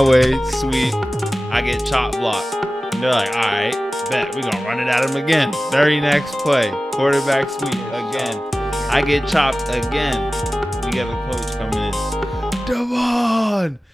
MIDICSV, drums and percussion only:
0, 0, Header, 1, 2, 480
1, 0, Start_track
1, 0, Tempo, 400000
1, 631, Time_signature, 4, 2, 24, 8
1, 15265, End_track
2, 0, Start_track
2, 0, Title_t, "Drums"
2, 71, Note_on_c, 9, 42, 44
2, 152, Note_off_c, 9, 42, 0
2, 152, Note_on_c, 9, 42, 66
2, 271, Note_off_c, 9, 42, 0
2, 271, Note_on_c, 9, 42, 69
2, 391, Note_off_c, 9, 42, 0
2, 632, Note_on_c, 9, 42, 88
2, 752, Note_off_c, 9, 42, 0
2, 875, Note_on_c, 9, 46, 88
2, 995, Note_off_c, 9, 46, 0
2, 1104, Note_on_c, 9, 42, 65
2, 1224, Note_off_c, 9, 42, 0
2, 1232, Note_on_c, 9, 37, 104
2, 1352, Note_off_c, 9, 37, 0
2, 1352, Note_on_c, 9, 42, 41
2, 1432, Note_off_c, 9, 42, 0
2, 1432, Note_on_c, 9, 42, 54
2, 1472, Note_on_c, 9, 37, 72
2, 1512, Note_off_c, 9, 42, 0
2, 1512, Note_on_c, 9, 42, 66
2, 1585, Note_off_c, 9, 42, 0
2, 1585, Note_on_c, 9, 42, 79
2, 1591, Note_on_c, 9, 38, 108
2, 1592, Note_off_c, 9, 37, 0
2, 1705, Note_off_c, 9, 42, 0
2, 1711, Note_off_c, 9, 38, 0
2, 2072, Note_on_c, 9, 42, 47
2, 2152, Note_off_c, 9, 42, 0
2, 2152, Note_on_c, 9, 42, 62
2, 2232, Note_off_c, 9, 42, 0
2, 2232, Note_on_c, 9, 42, 84
2, 2306, Note_off_c, 9, 42, 0
2, 2306, Note_on_c, 9, 42, 77
2, 2426, Note_off_c, 9, 42, 0
2, 2553, Note_on_c, 9, 42, 95
2, 2673, Note_off_c, 9, 42, 0
2, 2796, Note_on_c, 9, 46, 87
2, 2916, Note_off_c, 9, 46, 0
2, 3025, Note_on_c, 9, 42, 65
2, 3145, Note_off_c, 9, 42, 0
2, 3152, Note_on_c, 9, 37, 101
2, 3272, Note_off_c, 9, 37, 0
2, 3504, Note_on_c, 9, 42, 81
2, 3510, Note_on_c, 9, 38, 110
2, 3624, Note_off_c, 9, 42, 0
2, 3630, Note_off_c, 9, 38, 0
2, 3751, Note_on_c, 9, 42, 79
2, 3831, Note_off_c, 9, 42, 0
2, 3831, Note_on_c, 9, 42, 61
2, 3911, Note_off_c, 9, 42, 0
2, 3911, Note_on_c, 9, 42, 44
2, 3992, Note_off_c, 9, 42, 0
2, 3992, Note_on_c, 9, 42, 64
2, 4111, Note_off_c, 9, 42, 0
2, 4111, Note_on_c, 9, 42, 70
2, 4231, Note_off_c, 9, 42, 0
2, 4471, Note_on_c, 9, 42, 91
2, 4591, Note_off_c, 9, 42, 0
2, 4711, Note_on_c, 9, 42, 49
2, 4715, Note_on_c, 9, 46, 84
2, 4790, Note_off_c, 9, 42, 0
2, 4790, Note_on_c, 9, 42, 66
2, 4835, Note_off_c, 9, 46, 0
2, 4871, Note_off_c, 9, 42, 0
2, 4871, Note_on_c, 9, 42, 84
2, 4944, Note_off_c, 9, 42, 0
2, 4944, Note_on_c, 9, 42, 66
2, 5064, Note_off_c, 9, 42, 0
2, 5071, Note_on_c, 9, 37, 102
2, 5191, Note_off_c, 9, 37, 0
2, 5191, Note_on_c, 9, 42, 66
2, 5311, Note_off_c, 9, 42, 0
2, 5311, Note_on_c, 9, 42, 36
2, 5423, Note_off_c, 9, 42, 0
2, 5423, Note_on_c, 9, 42, 79
2, 5430, Note_on_c, 9, 38, 107
2, 5543, Note_off_c, 9, 42, 0
2, 5550, Note_off_c, 9, 38, 0
2, 5911, Note_on_c, 9, 42, 45
2, 5971, Note_off_c, 9, 42, 0
2, 5971, Note_on_c, 9, 42, 58
2, 6031, Note_off_c, 9, 42, 0
2, 6031, Note_on_c, 9, 42, 71
2, 6091, Note_off_c, 9, 42, 0
2, 6091, Note_on_c, 9, 42, 81
2, 6145, Note_off_c, 9, 42, 0
2, 6145, Note_on_c, 9, 42, 74
2, 6265, Note_off_c, 9, 42, 0
2, 6392, Note_on_c, 9, 42, 94
2, 6512, Note_off_c, 9, 42, 0
2, 6634, Note_on_c, 9, 46, 89
2, 6754, Note_off_c, 9, 46, 0
2, 6864, Note_on_c, 9, 42, 68
2, 6984, Note_off_c, 9, 42, 0
2, 6991, Note_on_c, 9, 37, 106
2, 7111, Note_off_c, 9, 37, 0
2, 7343, Note_on_c, 9, 42, 78
2, 7350, Note_on_c, 9, 38, 111
2, 7463, Note_off_c, 9, 42, 0
2, 7470, Note_off_c, 9, 38, 0
2, 7591, Note_on_c, 9, 42, 78
2, 7671, Note_off_c, 9, 42, 0
2, 7671, Note_on_c, 9, 42, 61
2, 7751, Note_off_c, 9, 42, 0
2, 7751, Note_on_c, 9, 42, 45
2, 7830, Note_off_c, 9, 42, 0
2, 7830, Note_on_c, 9, 42, 63
2, 7950, Note_off_c, 9, 42, 0
2, 7951, Note_on_c, 9, 42, 68
2, 8071, Note_off_c, 9, 42, 0
2, 8312, Note_on_c, 9, 42, 92
2, 8432, Note_off_c, 9, 42, 0
2, 8555, Note_on_c, 9, 46, 86
2, 8675, Note_off_c, 9, 46, 0
2, 8784, Note_on_c, 9, 42, 65
2, 8904, Note_off_c, 9, 42, 0
2, 8911, Note_on_c, 9, 37, 105
2, 9030, Note_on_c, 9, 42, 41
2, 9031, Note_off_c, 9, 37, 0
2, 9110, Note_off_c, 9, 42, 0
2, 9110, Note_on_c, 9, 42, 51
2, 9150, Note_on_c, 9, 37, 68
2, 9190, Note_off_c, 9, 42, 0
2, 9190, Note_on_c, 9, 42, 66
2, 9263, Note_off_c, 9, 42, 0
2, 9263, Note_on_c, 9, 42, 81
2, 9270, Note_off_c, 9, 37, 0
2, 9270, Note_on_c, 9, 38, 112
2, 9383, Note_off_c, 9, 42, 0
2, 9390, Note_off_c, 9, 38, 0
2, 9750, Note_on_c, 9, 42, 47
2, 9831, Note_off_c, 9, 42, 0
2, 9831, Note_on_c, 9, 42, 62
2, 9911, Note_off_c, 9, 42, 0
2, 9911, Note_on_c, 9, 42, 81
2, 9985, Note_off_c, 9, 42, 0
2, 9985, Note_on_c, 9, 42, 77
2, 10105, Note_off_c, 9, 42, 0
2, 10232, Note_on_c, 9, 42, 90
2, 10352, Note_off_c, 9, 42, 0
2, 10475, Note_on_c, 9, 46, 86
2, 10595, Note_off_c, 9, 46, 0
2, 10705, Note_on_c, 9, 42, 65
2, 10825, Note_off_c, 9, 42, 0
2, 10831, Note_on_c, 9, 37, 105
2, 10951, Note_off_c, 9, 37, 0
2, 11184, Note_on_c, 9, 42, 79
2, 11190, Note_on_c, 9, 38, 106
2, 11304, Note_off_c, 9, 42, 0
2, 11310, Note_off_c, 9, 38, 0
2, 11431, Note_on_c, 9, 42, 77
2, 11511, Note_off_c, 9, 42, 0
2, 11511, Note_on_c, 9, 42, 59
2, 11591, Note_off_c, 9, 42, 0
2, 11591, Note_on_c, 9, 42, 44
2, 11672, Note_off_c, 9, 42, 0
2, 11672, Note_on_c, 9, 42, 64
2, 11791, Note_off_c, 9, 42, 0
2, 11791, Note_on_c, 9, 42, 70
2, 11911, Note_off_c, 9, 42, 0
2, 12152, Note_on_c, 9, 42, 93
2, 12272, Note_off_c, 9, 42, 0
2, 12391, Note_on_c, 9, 42, 49
2, 12395, Note_on_c, 9, 46, 87
2, 12471, Note_off_c, 9, 42, 0
2, 12471, Note_on_c, 9, 42, 69
2, 12515, Note_off_c, 9, 46, 0
2, 12552, Note_off_c, 9, 42, 0
2, 12552, Note_on_c, 9, 42, 81
2, 12624, Note_off_c, 9, 42, 0
2, 12624, Note_on_c, 9, 42, 68
2, 12744, Note_off_c, 9, 42, 0
2, 12751, Note_on_c, 9, 37, 104
2, 12871, Note_off_c, 9, 37, 0
2, 12871, Note_on_c, 9, 42, 66
2, 12991, Note_off_c, 9, 42, 0
2, 12991, Note_on_c, 9, 42, 38
2, 13104, Note_off_c, 9, 42, 0
2, 13104, Note_on_c, 9, 42, 81
2, 13111, Note_on_c, 9, 38, 113
2, 13224, Note_off_c, 9, 42, 0
2, 13231, Note_off_c, 9, 38, 0
2, 13591, Note_on_c, 9, 42, 48
2, 13651, Note_off_c, 9, 42, 0
2, 13651, Note_on_c, 9, 42, 56
2, 13710, Note_off_c, 9, 42, 0
2, 13710, Note_on_c, 9, 42, 73
2, 13771, Note_off_c, 9, 42, 0
2, 13771, Note_on_c, 9, 42, 84
2, 13825, Note_off_c, 9, 42, 0
2, 13825, Note_on_c, 9, 42, 75
2, 13945, Note_off_c, 9, 42, 0
2, 14072, Note_on_c, 9, 42, 90
2, 14192, Note_off_c, 9, 42, 0
2, 14314, Note_on_c, 9, 46, 87
2, 14434, Note_off_c, 9, 46, 0
2, 14543, Note_on_c, 9, 42, 65
2, 14663, Note_off_c, 9, 42, 0
2, 14670, Note_on_c, 9, 37, 104
2, 14790, Note_off_c, 9, 37, 0
2, 15023, Note_on_c, 9, 42, 78
2, 15030, Note_on_c, 9, 38, 108
2, 15143, Note_off_c, 9, 42, 0
2, 15150, Note_off_c, 9, 38, 0
2, 15265, End_track
0, 0, End_of_file